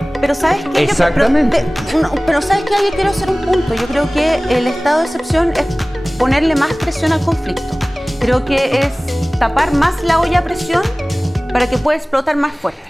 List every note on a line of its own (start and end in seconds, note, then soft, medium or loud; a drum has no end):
0.00 0.35 E1 medium
0.00 0.12 C#4 medium
0.00 0.12 G#4 medium
0.00 0.12 F#5 loud
0.00 riser medium
0.00 high conga loud
0.15 1.24 C#4 medium
0.15 1.24 G#4 medium
0.15 1.24 F#5 loud
0.15 cross-stick medium
0.26 kick loud
0.26 mid tom loud
0.40 0.49 E1 loud
0.40 0.46 F#4 medium
0.51 cross-stick medium
0.51 high conga medium
0.65 0.72 C#4 medium
0.65 mid tom medium
0.76 0.89 E5 loud
0.76 kick loud
0.76 clap loud
0.91 1.23 E1 loud
0.91 high conga loud
1.01 1.14 B4 medium
1.16 high conga medium
1.27 1.62 F#1 loud
1.27 2.13 E4 medium
1.27 2.13 A4 medium
1.27 2.13 F#5 loud
1.27 kick loud
1.52 1.65 F#4 loud
1.52 cross-stick medium
1.66 1.99 F#1 medium
1.66 high conga medium
1.77 1.90 F#5 medium
1.77 kick loud
1.77 clap loud
1.77 low conga loud
1.91 2.01 A4 medium
2.02 2.37 F#1 medium
2.02 high conga loud
2.17 3.26 E4 loud
2.17 3.26 A4 medium
2.17 3.26 F#5 loud
2.17 cross-stick medium
2.27 2.35 C#5 medium
2.27 kick loud
2.27 high conga medium
2.42 2.50 F#1 loud
2.42 2.52 F#4 medium
2.52 high conga medium
2.67 2.77 A4 loud
2.67 cross-stick medium
2.78 2.91 F#5 medium
2.78 kick loud
2.78 clap loud
2.92 3.25 F#1 loud
2.92 2.98 C#5 loud
3.03 high conga medium
3.17 high conga medium
3.17 low conga medium
3.28 3.63 G#1 loud
3.28 4.15 B3 medium
3.28 4.15 G#4 medium
3.28 4.15 F#5 loud
3.28 kick loud
3.28 low conga medium
3.43 3.49 F#4 medium
3.53 3.67 F#5 loud
3.53 cross-stick medium
3.67 4.01 G#1 medium
3.67 mid tom medium
3.67 high conga medium
3.67 low conga medium
3.78 3.92 F#5 medium
3.78 kick loud
3.78 clap loud
3.78 low conga loud
3.93 4.03 C#5 loud
4.03 4.39 G#1 medium
4.03 high conga loud
4.18 5.27 B3 loud
4.18 5.27 G#4 medium
4.18 5.27 F#5 loud
4.18 kick medium
4.18 cross-stick medium
4.29 kick loud
4.29 mid tom loud
4.43 4.52 G#1 loud
4.43 4.50 F#4 medium
4.54 cross-stick medium
4.54 clap soft
4.54 high conga medium
4.69 4.75 C#5 medium
4.69 mid tom medium
5.05 cross-stick medium
5.19 cross-stick medium
5.30 5.65 F#1 loud
5.30 6.17 E4 medium
5.30 6.17 A4 medium
5.30 6.17 F#5 loud
5.30 kick loud
5.30 impact medium
5.30 shekere soft
5.55 5.68 F#4 loud
5.55 cross-stick medium
5.55 open hi-hat loud
5.55 shekere loud
5.69 6.02 F#1 medium
5.69 mid tom medium
5.69 high conga medium
5.69 shekere medium
5.80 5.94 F#5 medium
5.80 kick loud
5.80 clap loud
5.80 shekere soft
5.95 6.05 A4 medium
6.05 6.41 F#1 medium
6.05 open hi-hat medium
6.05 high conga loud
6.05 low conga medium
6.05 shekere loud
6.20 7.29 E4 loud
6.20 7.29 A4 medium
6.20 7.29 F#5 loud
6.20 cross-stick loud
6.20 shekere soft
6.30 6.39 C#5 medium
6.30 kick loud
6.30 high conga medium
6.30 shekere soft
6.45 6.54 F#1 loud
6.45 6.56 F#4 medium
6.56 open hi-hat loud
6.56 high conga medium
6.56 shekere medium
6.70 6.80 A4 loud
6.70 cross-stick loud
6.70 low conga loud
6.70 shekere soft
6.81 6.94 F#5 medium
6.81 kick loud
6.81 clap loud
6.95 7.29 F#2 loud
6.95 7.01 C#5 loud
7.07 mid tom medium
7.07 open hi-hat medium
7.07 high conga medium
7.07 shekere medium
7.21 high conga medium
7.21 shekere medium
7.32 7.67 E1 loud
7.32 8.18 C#4 loud
7.32 8.18 G#4 medium
7.32 8.18 F#5 loud
7.32 kick loud
7.32 shekere soft
7.46 7.52 F#4 medium
7.57 7.70 F#5 loud
7.57 cross-stick loud
7.57 open hi-hat loud
7.57 shekere loud
7.71 8.04 E1 medium
7.71 high conga loud
7.71 shekere medium
7.82 7.95 F#5 medium
7.82 kick loud
7.82 clap loud
7.82 shekere soft
7.96 8.06 C#5 loud
8.07 8.42 E1 medium
8.07 open hi-hat loud
8.07 high conga loud
8.07 low conga medium
8.07 shekere medium
8.21 9.31 C#4 loud
8.21 9.31 G#4 medium
8.21 9.31 F#5 loud
8.21 kick medium
8.21 cross-stick loud
8.21 shekere medium
8.32 kick loud
8.32 mid tom medium
8.32 low conga medium
8.32 shekere soft
8.47 8.56 E1 loud
8.47 8.53 F#4 medium
8.47 low conga loud
8.57 cross-stick medium
8.57 open hi-hat loud
8.57 high conga medium
8.57 shekere loud
8.72 8.78 C#4 medium
8.72 mid tom medium
8.72 shekere medium
8.83 8.96 E5 loud
8.83 kick loud
8.83 clap loud
8.83 shekere soft
8.97 9.30 E2 loud
8.97 high conga loud
8.97 low conga medium
9.08 9.21 B4 medium
9.08 open hi-hat medium
9.08 shekere medium
9.21 high conga medium
9.21 shekere medium
9.33 9.68 F#1 loud
9.33 10.20 E4 loud
9.33 10.20 A4 medium
9.33 10.20 F#5 loud
9.33 kick loud
9.33 shekere soft
9.59 9.72 F#4 loud
9.59 cross-stick loud
9.59 open hi-hat medium
9.59 shekere loud
9.72 10.06 F#1 medium
9.72 mid tom medium
9.72 high conga loud
9.72 shekere medium
9.84 9.97 F#5 medium
9.84 kick loud
9.84 clap loud
9.84 shekere soft
9.98 10.08 A4 medium
10.08 10.44 F#1 medium
10.08 open hi-hat medium
10.08 high conga loud
10.08 low conga medium
10.08 shekere medium
10.23 11.32 E4 loud
10.23 11.32 A4 medium
10.23 11.32 F#5 loud
10.23 cross-stick loud
10.23 shekere medium
10.34 10.42 C#5 medium
10.34 kick loud
10.34 high conga medium
10.34 shekere soft
10.48 10.57 F#1 loud
10.48 10.59 F#4 medium
10.59 open hi-hat loud
10.59 high conga medium
10.59 shekere loud
10.73 10.84 A4 loud
10.73 cross-stick loud
10.73 low conga loud
10.73 shekere medium
10.84 10.98 F#5 medium
10.84 kick loud
10.84 clap loud
10.84 shekere soft
10.99 11.32 F#2 loud
10.99 11.05 C#5 loud
11.10 mid tom medium
11.10 open hi-hat medium
11.10 high conga medium
11.10 shekere loud
11.24 high conga loud
11.24 shekere medium
11.35 11.70 G#1 loud
11.35 11.86 B3 medium
11.35 11.86 G#4 medium
11.35 11.86 F#5 loud
11.35 kick loud
11.35 shekere soft
11.49 11.55 F#4 medium
11.60 11.73 F#5 loud
11.60 cross-stick loud
11.60 open hi-hat medium
11.60 shekere loud
11.74 11.86 G#1 medium
11.74 clap soft
11.74 mid tom medium
11.74 high conga medium
11.74 shekere medium